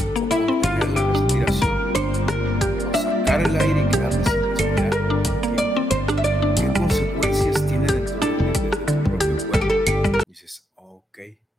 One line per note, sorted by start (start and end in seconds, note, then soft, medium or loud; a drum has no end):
0.00 9.54 G3 medium
0.00 10.23 C4 medium
0.00 1.49 D4 medium
0.00 0.26 A4 medium
0.00 0.19 C5 medium
0.15 9.54 A#3 medium
0.15 0.30 A#3 medium
0.15 cabasa soft
0.31 0.63 E4 loud
0.31 cabasa soft
0.42 5.38 F4 medium
0.48 0.80 C4 medium
0.63 1.29 G1 loud
0.63 0.96 F4 medium
0.63 closed hi-hat medium
0.63 cabasa medium
0.75 10.23 D5 medium
0.81 0.90 D4 loud
0.81 cross-stick medium
0.81 cabasa soft
0.96 1.44 G4 medium
0.96 cabasa soft
1.15 1.29 D4 medium
1.29 1.42 C2 loud
1.29 closed hi-hat medium
1.29 cabasa medium
1.47 1.58 F1 medium
1.47 1.62 G3 loud
1.47 cabasa soft
1.62 1.75 G1 loud
1.62 1.94 A#4 loud
1.62 kick loud
1.62 cabasa soft
1.95 2.71 G1 medium
1.95 2.27 D4 medium
1.95 2.28 C5 loud
1.95 closed hi-hat medium
1.95 cabasa medium
1.95 claves medium
2.14 cabasa soft
2.28 2.45 D3 medium
2.28 2.94 A#4 loud
2.28 cross-stick medium
2.28 cabasa soft
2.61 2.71 G4 loud
2.61 kick loud
2.61 closed hi-hat medium
2.61 cabasa medium
2.80 cabasa soft
2.94 3.11 D4 medium
2.94 3.26 E5 loud
2.94 cabasa soft
3.27 3.94 G1 loud
3.27 3.44 G3 medium
3.27 3.36 D5 loud
3.27 kick loud
3.27 closed hi-hat medium
3.27 cabasa medium
3.45 cross-stick medium
3.45 cabasa soft
3.60 3.92 D3 medium
3.60 4.07 C5 loud
3.60 cabasa soft
3.93 4.06 C2 loud
3.93 4.03 G4 loud
3.93 closed hi-hat medium
3.93 cabasa medium
4.11 4.22 F1 medium
4.11 cabasa soft
4.26 4.39 G1 loud
4.26 4.43 G3 medium
4.26 4.59 A#4 loud
4.26 kick loud
4.26 cabasa soft
4.59 5.35 G1 medium
4.59 4.92 A4 medium
4.59 closed hi-hat medium
4.59 cabasa medium
4.59 claves medium
4.77 4.92 G3 loud
4.77 kick medium
4.77 cabasa soft
4.92 5.60 A#4 loud
4.92 cross-stick medium
4.92 cabasa soft
5.10 5.24 D4 medium
5.18 10.23 E4 medium
5.25 kick loud
5.25 closed hi-hat medium
5.25 cabasa medium
5.43 5.57 A#3 medium
5.43 cabasa soft
5.58 5.90 D5 loud
5.58 cabasa soft
5.76 6.07 C4 medium
5.91 6.59 G1 loud
5.91 5.98 C5 medium
5.91 closed hi-hat medium
5.91 cabasa medium
6.08 6.18 D4 medium
6.08 cross-stick medium
6.08 cabasa soft
6.17 6.24 E5 medium
6.24 6.90 D5 loud
6.24 cabasa soft
6.42 6.56 D4 medium
6.57 6.70 C2 loud
6.57 closed hi-hat medium
6.57 cabasa medium
6.75 6.86 F1 medium
6.75 6.89 G3 loud
6.75 cabasa soft
6.90 7.03 G1 loud
6.90 7.23 A4 medium
6.90 kick loud
6.90 cabasa soft
7.23 7.99 G1 medium
7.23 7.55 D4 medium
7.23 8.21 G4 medium
7.23 closed hi-hat medium
7.23 cabasa medium
7.23 claves medium
7.41 kick medium
7.41 cabasa soft
7.56 7.73 D3 medium
7.56 cross-stick medium
7.56 cabasa soft
7.89 7.99 G4 loud
7.89 kick loud
7.89 closed hi-hat medium
7.89 cabasa medium
8.07 cabasa soft
8.22 8.39 D4 medium
8.22 8.84 A4 medium
8.22 cabasa soft
8.40 8.50 F1 medium
8.55 8.72 G3 medium
8.55 kick loud
8.55 closed hi-hat medium
8.55 cabasa medium
8.73 cross-stick medium
8.73 cabasa soft
8.88 9.19 D3 medium
8.88 cabasa soft
9.06 9.21 G2 medium
9.06 kick medium
9.20 9.33 D2 medium
9.20 9.31 G4 loud
9.20 closed hi-hat medium
9.20 cabasa medium
9.39 cabasa soft
9.53 9.66 G1 loud
9.53 9.71 G3 medium
9.53 9.61 A4 loud
9.53 kick loud
9.53 cabasa soft
9.61 9.69 G4 medium
9.70 9.87 A4 medium
9.86 10.23 G1 medium
9.86 10.13 G4 medium
9.86 10.23 G4 medium
9.86 closed hi-hat medium
9.86 cabasa medium
9.86 claves medium
10.01 10.19 G3 loud
10.01 10.23 D4 medium
10.01 kick medium
10.05 cabasa soft
10.14 10.20 A#4 medium
10.19 cross-stick medium
10.19 cabasa soft